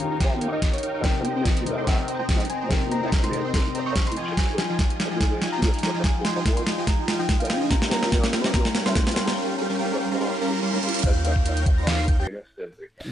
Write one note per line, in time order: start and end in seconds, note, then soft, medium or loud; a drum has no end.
0.00 1.06 D#3 medium
0.00 1.06 C#4 medium
0.00 1.06 F4 medium
0.00 0.02 G4 loud
0.00 1.03 G4 medium
0.00 0.14 A#5 medium
0.11 0.18 D#4 medium
0.11 0.18 A#4 medium
0.11 0.18 C#5 medium
0.11 0.18 F5 medium
0.11 0.18 A#5 medium
0.20 0.39 D#4 medium
0.20 0.39 A#4 medium
0.20 0.39 C#5 medium
0.20 0.39 F5 medium
0.20 0.45 G5 medium
0.20 0.39 C6 medium
0.20 kick medium
0.20 snare medium
0.20 closed hi-hat medium
0.41 0.50 D#4 medium
0.41 0.50 A#4 medium
0.41 0.50 C#5 medium
0.41 0.50 F5 medium
0.41 0.50 G5 loud
0.41 closed hi-hat medium
0.52 0.60 D#4 medium
0.52 0.60 A#4 medium
0.52 0.60 C#5 medium
0.52 0.68 D#5 medium
0.52 0.60 F5 medium
0.52 0.60 G5 loud
0.62 0.81 C#5 medium
0.62 kick medium
0.62 snare medium
0.62 closed hi-hat medium
0.73 0.98 C#5 medium
0.73 closed hi-hat soft
0.78 closed hi-hat medium
0.83 0.92 D#4 loud
0.83 0.92 A#4 medium
0.83 0.92 C#5 medium
0.83 0.92 F5 medium
0.83 0.92 G5 loud
0.83 closed hi-hat medium
0.94 1.02 D#4 medium
0.94 1.02 A#4 medium
0.94 1.02 C#5 medium
0.94 1.02 F5 medium
0.94 1.02 G5 medium
1.02 1.63 C3 medium
1.02 1.64 C4 medium
1.02 1.22 C4 medium
1.02 1.64 D#4 medium
1.02 1.65 A#4 loud
1.02 1.22 D#5 medium
1.02 1.21 G5 loud
1.02 1.22 A#5 medium
1.02 kick medium
1.02 snare medium
1.02 closed hi-hat medium
1.25 1.33 C4 medium
1.25 1.33 C5 medium
1.25 1.33 D#5 medium
1.25 1.33 G5 medium
1.25 1.49 G5 medium
1.25 1.33 A#5 medium
1.25 closed hi-hat medium
1.36 1.44 C4 medium
1.36 1.44 C5 medium
1.36 1.44 D#5 medium
1.36 1.44 G5 medium
1.36 1.44 A#5 medium
1.45 1.64 C4 loud
1.45 1.64 C5 medium
1.45 1.64 D#5 medium
1.45 1.64 G5 medium
1.45 1.64 A#5 loud
1.45 kick loud
1.45 snare medium
1.45 closed hi-hat medium
1.57 closed hi-hat medium
1.65 2.67 C3 medium
1.65 2.68 C4 medium
1.65 1.75 C4 medium
1.65 2.69 D#4 medium
1.65 2.69 A#4 loud
1.65 1.75 C5 medium
1.65 1.75 D#5 medium
1.65 1.75 G5 medium
1.65 1.75 A#5 medium
1.65 closed hi-hat medium
1.78 1.85 C4 medium
1.78 1.85 C5 medium
1.78 1.85 D#5 medium
1.78 1.85 G5 medium
1.78 1.85 C6 medium
1.87 2.06 C4 medium
1.87 2.06 C5 medium
1.87 2.12 G5 medium
1.87 kick medium
1.87 snare medium
1.87 closed hi-hat medium
2.08 2.17 C4 loud
2.08 2.17 C5 medium
2.08 2.17 D#5 medium
2.08 2.17 G5 medium
2.08 2.17 A#5 loud
2.08 closed hi-hat medium
2.19 2.27 C4 medium
2.19 2.27 C5 medium
2.19 2.27 D#5 medium
2.19 2.27 G5 medium
2.19 2.44 G5 medium
2.19 2.27 A#5 loud
2.29 kick loud
2.29 snare medium
2.29 closed hi-hat medium
2.40 closed hi-hat soft
2.45 closed hi-hat medium
2.50 2.58 C4 loud
2.50 2.58 C5 medium
2.50 2.58 D#5 medium
2.50 2.58 G5 medium
2.50 2.67 G#5 medium
2.50 2.58 A#5 loud
2.50 closed hi-hat medium
2.61 2.69 C4 medium
2.61 2.69 C5 medium
2.61 2.69 D#5 medium
2.61 2.69 G5 medium
2.61 2.69 A#5 medium
2.69 3.30 C3 medium
2.69 3.31 C4 medium
2.69 2.89 C4 medium
2.69 3.31 D#4 medium
2.69 2.87 G5 medium
2.69 kick medium
2.69 snare medium
2.69 closed hi-hat medium
2.73 3.32 A#4 loud
2.91 3.00 C4 medium
2.91 3.00 C5 medium
2.91 3.00 D#5 medium
2.91 3.00 G5 medium
2.91 3.00 A#5 loud
2.91 3.16 A#5 medium
2.91 closed hi-hat medium
3.03 3.11 C4 medium
3.03 3.11 C5 medium
3.03 3.11 D#5 medium
3.03 3.11 G5 medium
3.03 3.11 A#5 loud
3.12 3.31 C4 loud
3.12 3.31 C5 medium
3.12 kick loud
3.12 snare medium
3.12 closed hi-hat medium
3.24 3.48 C6 medium
3.24 closed hi-hat medium
3.31 4.14 C3 medium
3.31 4.15 C4 medium
3.31 3.42 C4 medium
3.31 4.16 D#4 medium
3.31 4.16 A#4 loud
3.31 3.42 C5 medium
3.31 3.42 D#5 medium
3.31 3.42 G5 medium
3.31 3.42 A#5 medium
3.31 closed hi-hat medium
3.44 3.52 C4 medium
3.44 3.52 C5 medium
3.44 3.52 D#5 medium
3.44 3.52 G5 medium
3.44 3.52 C6 medium
3.54 3.73 C5 medium
3.54 3.73 A#5 medium
3.54 3.79 C6 medium
3.54 kick loud
3.54 snare medium
3.54 closed hi-hat medium
3.75 3.83 C4 loud
3.75 3.83 C5 medium
3.75 3.83 D#5 medium
3.75 3.83 G5 medium
3.75 3.83 A#5 loud
3.75 closed hi-hat medium
3.86 3.93 C4 medium
3.86 3.93 C5 medium
3.86 3.93 D#5 medium
3.86 3.93 G5 medium
3.86 3.93 A#5 loud
3.86 4.02 C#6 medium
3.96 kick medium
3.96 snare medium
3.96 closed hi-hat medium
4.07 4.31 C6 medium
4.07 closed hi-hat soft
4.12 closed hi-hat medium
4.17 4.25 F3 medium
4.17 4.25 F4 medium
4.17 4.25 D#5 medium
4.17 4.25 G5 medium
4.17 4.25 G#5 loud
4.17 closed hi-hat medium
4.28 4.36 F3 medium
4.28 4.36 F4 medium
4.28 4.36 D#5 medium
4.28 4.36 G5 medium
4.28 4.36 G#5 medium
4.37 4.79 G#4 medium
4.37 4.54 G#5 loud
4.37 kick medium
4.37 snare medium
4.37 closed hi-hat medium
4.37 riser medium
4.48 4.69 D#4 medium
4.58 4.67 F3 medium
4.58 4.67 F4 medium
4.58 5.20 F4 medium
4.58 4.67 D#5 medium
4.58 4.67 G5 medium
4.58 4.67 G#5 medium
4.58 4.83 G#5 medium
4.58 snare medium
4.58 closed hi-hat medium
4.70 4.78 F3 medium
4.70 5.11 D#4 medium
4.70 4.78 F4 medium
4.70 4.78 D#5 medium
4.70 4.78 G5 medium
4.70 4.78 G#5 loud
4.79 4.96 G#4 medium
4.79 kick loud
4.79 snare medium
4.79 closed hi-hat medium
4.90 5.06 G4 medium
4.90 closed hi-hat medium
5.00 5.08 F3 medium
5.00 5.08 F4 medium
5.00 5.41 G#4 medium
5.00 5.08 D#5 medium
5.00 5.08 G5 medium
5.00 5.08 G#5 medium
5.00 snare medium
5.00 closed hi-hat medium
5.11 5.18 F3 medium
5.11 5.32 D#4 medium
5.11 5.18 F4 medium
5.11 5.18 D#5 medium
5.11 5.18 G5 medium
5.11 5.18 G#5 medium
5.21 5.82 F4 loud
5.21 5.45 G#5 medium
5.21 kick loud
5.21 snare medium
5.21 closed hi-hat medium
5.32 5.73 D#4 medium
5.41 5.50 F3 loud
5.41 5.50 F4 medium
5.41 5.59 G#4 medium
5.41 5.50 D#5 medium
5.41 5.50 G5 medium
5.41 5.50 G#5 loud
5.41 snare medium
5.41 closed hi-hat medium
5.52 5.60 F3 medium
5.52 5.60 F4 medium
5.52 5.68 G4 medium
5.52 5.60 D#5 medium
5.52 5.60 G5 medium
5.52 5.60 G#5 loud
5.52 5.77 A#5 medium
5.62 5.81 F3 medium
5.62 5.81 F4 medium
5.62 5.81 D#5 medium
5.62 5.81 G5 medium
5.62 5.81 G#5 loud
5.62 kick loud
5.62 snare medium
5.62 closed hi-hat medium
5.73 5.94 D#4 medium
5.73 closed hi-hat soft
5.79 closed hi-hat medium
5.83 5.92 F3 medium
5.83 6.45 F4 medium
5.83 5.92 F4 medium
5.83 5.92 D#5 medium
5.83 5.92 G5 medium
5.83 5.92 G#5 loud
5.83 6.00 A#5 medium
5.83 snare medium
5.83 closed hi-hat medium
5.94 6.02 F3 medium
5.94 6.36 D#4 medium
5.94 6.02 F4 medium
5.94 6.02 D#5 medium
5.94 6.02 G5 medium
5.94 6.02 G#5 medium
6.04 6.22 F3 medium
6.04 6.22 F4 medium
6.04 6.21 G#4 medium
6.04 6.22 D#5 medium
6.04 6.22 G5 medium
6.04 6.21 G#5 medium
6.04 6.22 G#5 medium
6.04 kick medium
6.04 snare medium
6.04 closed hi-hat medium
6.15 6.31 G4 medium
6.24 6.33 F3 medium
6.24 6.33 F4 medium
6.24 6.66 G#4 medium
6.24 6.33 D#5 medium
6.24 6.33 G5 medium
6.24 6.33 G#5 medium
6.24 6.49 C6 medium
6.24 snare medium
6.24 closed hi-hat medium
6.36 6.44 F3 medium
6.36 6.57 D#4 medium
6.36 6.44 F4 medium
6.36 6.44 D#5 medium
6.36 6.44 G5 medium
6.36 6.44 G#5 medium
6.45 6.64 F3 loud
6.45 6.64 F4 loud
6.45 7.08 F4 loud
6.45 6.64 D#5 medium
6.45 6.64 G#5 loud
6.45 kick loud
6.45 snare medium
6.45 closed hi-hat medium
6.57 6.98 D#4 medium
6.57 6.81 C6 medium
6.57 closed hi-hat medium
6.66 6.75 F3 medium
6.66 6.75 F4 medium
6.66 6.84 G#4 medium
6.66 6.75 D#5 medium
6.66 6.75 G5 medium
6.66 6.75 G#5 medium
6.66 snare medium
6.66 closed hi-hat medium
6.78 6.85 F3 medium
6.78 6.85 F4 medium
6.78 6.93 G4 medium
6.78 6.85 D#5 medium
6.78 6.85 G5 medium
6.78 6.85 G#5 medium
6.87 7.06 F3 medium
6.87 7.06 F4 medium
6.87 7.29 G#4 medium
6.87 7.06 D#5 medium
6.87 7.12 A#5 medium
6.87 kick medium
6.87 snare medium
6.87 closed hi-hat medium
6.98 7.19 D#4 medium
7.08 7.17 F3 loud
7.08 7.81 F4 loud
7.08 7.17 F4 medium
7.08 7.17 D#5 medium
7.08 7.17 G5 medium
7.08 7.17 G#5 loud
7.08 snare medium
7.08 closed hi-hat medium
7.19 7.27 F3 medium
7.19 7.61 D#4 medium
7.19 7.27 F4 medium
7.19 7.27 D#5 medium
7.19 7.35 G5 medium
7.19 7.27 G5 medium
7.19 7.27 G#5 loud
7.29 7.47 F3 medium
7.29 7.47 F4 medium
7.29 7.46 G#4 medium
7.29 7.47 G5 medium
7.29 7.47 G#5 loud
7.29 kick loud
7.29 snare loud
7.29 closed hi-hat medium
7.40 7.56 G4 medium
7.40 7.64 F5 medium
7.40 closed hi-hat soft
7.45 closed hi-hat medium
7.50 7.58 F3 loud
7.50 7.58 F4 medium
7.50 7.77 G#4 medium
7.50 7.58 D#5 medium
7.50 7.58 G5 medium
7.50 7.58 G#5 loud
7.50 snare medium
7.50 closed hi-hat medium
7.61 7.69 F3 medium
7.61 10.32 D#4 medium
7.61 7.69 F4 medium
7.61 7.69 D#5 medium
7.61 7.69 G5 medium
7.61 7.69 G#5 medium
7.71 7.89 G3 medium
7.71 7.89 C#4 medium
7.71 8.33 G4 loud
7.71 7.89 A#4 medium
7.71 7.89 F5 medium
7.71 7.89 G5 medium
7.71 7.87 A#5 medium
7.71 kick medium
7.71 snare medium
7.71 closed hi-hat medium
7.82 8.23 F4 medium
7.82 snare medium
7.91 8.00 G3 medium
7.91 8.00 C#4 medium
7.91 8.00 A#4 medium
7.91 8.12 C#5 medium
7.91 8.00 F5 medium
7.91 8.00 G5 medium
7.91 8.16 A#5 medium
7.91 snare medium
7.91 closed hi-hat medium
8.03 8.11 G3 medium
8.03 8.11 C#4 medium
8.03 8.65 A#4 medium
8.03 8.11 A#4 medium
8.03 8.11 F5 medium
8.03 8.11 G5 loud
8.03 snare medium
8.12 8.31 G3 loud
8.12 8.31 C#4 medium
8.12 8.54 C#5 medium
8.12 8.31 F5 medium
8.12 8.31 G5 loud
8.12 kick loud
8.12 snare medium
8.12 closed hi-hat medium
8.23 8.44 F4 medium
8.23 snare medium
8.23 closed hi-hat medium
8.33 8.42 G3 medium
8.33 8.42 C#4 medium
8.33 8.95 G4 loud
8.33 8.42 A#4 medium
8.33 8.42 F5 medium
8.33 8.42 G5 medium
8.33 snare loud
8.33 closed hi-hat medium
8.44 8.52 G3 medium
8.44 8.52 C#4 medium
8.44 8.86 F4 medium
8.44 8.52 A#4 medium
8.44 8.52 F5 medium
8.44 8.52 A#5 medium
8.44 snare medium
8.54 8.72 G3 medium
8.54 8.72 A#4 medium
8.54 8.74 C#5 medium
8.54 8.79 A#5 medium
8.54 8.72 C6 medium
8.54 kick medium
8.54 snare loud
8.54 closed hi-hat medium
8.65 9.27 A#4 medium
8.65 snare medium
8.75 8.83 G3 loud
8.75 8.83 C#4 medium
8.75 8.83 A#4 medium
8.75 9.16 C#5 medium
8.75 8.83 F5 medium
8.75 8.83 G5 loud
8.75 snare loud
8.75 closed hi-hat medium
8.86 8.93 G3 medium
8.86 8.93 C#4 medium
8.86 9.07 F4 medium
8.86 8.93 A#4 medium
8.86 8.93 F5 medium
8.86 8.93 G5 loud
8.86 9.10 C6 loud
8.86 snare medium
8.95 9.14 G3 medium
8.95 9.14 C#4 medium
8.95 11.31 G4 loud
8.95 9.14 F5 medium
8.95 9.14 G5 loud
8.95 kick loud
8.95 snare loud
8.95 closed hi-hat medium
9.07 11.59 F4 medium
9.07 snare medium
9.07 closed hi-hat medium
9.11 closed hi-hat medium
9.16 9.25 G3 medium
9.16 9.25 C#4 medium
9.16 9.25 A#4 medium
9.16 11.07 C#5 medium
9.16 9.25 F5 medium
9.16 9.25 G5 loud
9.16 9.33 C6 medium
9.16 snare loud
9.16 closed hi-hat medium
9.28 9.36 G3 medium
9.28 9.36 C#4 medium
9.28 11.40 A#4 medium
9.28 9.36 A#4 medium
9.28 9.36 F5 medium
9.28 9.36 G5 medium
9.28 snare medium
9.37 9.56 G3 medium
9.37 9.56 C#4 medium
9.37 9.56 A#4 medium
9.37 9.56 F5 medium
9.37 9.56 G5 medium
9.58 9.67 G3 medium
9.58 9.67 C#4 medium
9.58 9.67 A#4 medium
9.58 9.67 F5 medium
9.58 9.67 G5 medium
9.69 9.78 G3 medium
9.69 9.78 C#4 medium
9.69 9.78 A#4 medium
9.69 9.78 F5 medium
9.69 9.78 G5 medium
9.79 9.97 G3 loud
9.79 9.97 C#4 medium
9.79 9.97 A#4 medium
9.79 9.97 F5 loud
9.79 9.97 G5 loud
10.00 10.08 G3 medium
10.00 10.08 C#4 medium
10.00 10.08 A#4 medium
10.00 10.08 F5 medium
10.00 10.08 G5 medium
10.11 10.18 G3 medium
10.11 10.18 C#4 medium
10.11 10.18 A#4 medium
10.11 10.18 F5 medium
10.11 10.18 A#5 medium
10.20 10.39 G3 medium
10.20 10.39 C#4 medium
10.20 10.39 A#4 medium
10.20 10.39 F5 medium
10.20 10.39 C6 loud
10.20 reverse cymbal medium
10.41 10.60 G3 loud
10.41 10.60 C#4 medium
10.41 10.60 A#4 medium
10.41 10.60 F5 medium
10.41 10.60 A#5 loud
10.62 10.71 G3 loud
10.62 10.71 C#4 medium
10.62 10.71 A#4 medium
10.62 10.71 F5 medium
10.62 10.71 C6 loud
10.73 10.81 G3 loud
10.73 10.81 C#4 medium
10.73 10.81 A#4 medium
10.73 10.81 F5 medium
10.73 10.81 A#5 loud
10.83 11.02 G3 medium
10.83 11.02 C#4 medium
10.83 11.02 A#4 medium
10.83 11.02 F5 medium
10.83 11.02 C6 loud
10.83 closed hi-hat medium
10.89 closed hi-hat medium
10.94 closed hi-hat medium
10.99 closed hi-hat medium
11.03 12.27 D#2 medium
11.03 11.20 F5 loud
11.03 11.22 G6 medium
11.03 kick loud
11.03 closed hi-hat medium
11.03 crash loud
11.03 downlifter medium
11.25 11.33 D#4 medium
11.25 11.33 A#4 medium
11.25 11.33 C#5 medium
11.25 11.49 F5 medium
11.25 11.33 F5 medium
11.25 11.33 G5 loud
11.25 11.33 G6 loud
11.25 closed hi-hat medium
11.36 11.44 G6 medium
11.36 kick medium
11.45 11.64 D#4 loud
11.45 11.64 A#4 medium
11.45 11.64 C#5 loud
11.45 11.64 F5 medium
11.45 11.64 G5 loud
11.45 11.64 G6 loud
11.45 closed hi-hat medium
11.57 closed hi-hat medium
11.66 11.75 F5 medium
11.66 11.75 G6 medium
11.66 kick loud
11.66 closed hi-hat medium
11.78 11.85 D#4 medium
11.78 11.85 A#4 medium
11.78 11.85 C#5 medium
11.78 11.85 F5 medium
11.78 11.85 A#5 medium
11.78 11.85 A#6 medium
11.87 12.06 D#4 medium
11.87 12.06 A#4 medium
11.87 12.06 C#5 medium
11.87 12.12 F5 medium
11.87 12.06 F5 medium
11.87 12.06 C6 medium
11.87 12.06 C7 medium
11.87 snare loud
11.87 closed hi-hat medium
12.08 12.17 A#4 medium
12.08 12.17 C#5 medium
12.08 12.17 G6 loud
12.08 kick loud
12.08 closed hi-hat medium
12.19 12.27 D#4 medium
12.19 12.27 A#4 medium
12.19 12.27 C#5 medium
12.19 12.27 F5 medium
12.19 12.27 G5 loud
12.19 12.27 G5 medium
12.19 12.27 G6 loud